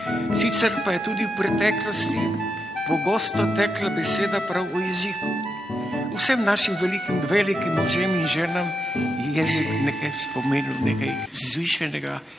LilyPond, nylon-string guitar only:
\new Staff \with { instrumentName = "Nylon-string guitar" } { \clef bass \time 4/4 \key a \mixolydian \tempo 4 = 128 <e, b, d gis b e'>8 <e, b, d gis b e'>8 r2 <e, b, d gis b e'>8 r8 | <a, e g cis' e'>8 <a, e g cis' e'>8 r2 <a, e g cis' e'>8 r8 | <d a d' fis'>8 <d a d' fis'>8 r2 <d a d' fis'>8 r8 | <b, d b d' fis'>8 <b, d b d' fis'>8 r2 <b, d b d' fis'>8 r8 |
<g, b, d g b g'>8 <g, b, d g b g'>8 r2 <g, b, d g b g'>8 r8 | <a, e a cis' e'>8 <a, e a cis' e'>8 r2 <a, e a cis' e'>8 r8 | }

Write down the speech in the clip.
Sicer pa je tudi v preteklosti pogosto tekla beseda prav o jeziku. Vsem našim velikim, velikim možem in ženam je jezik nekaj spomenul, nekaj zvišenega,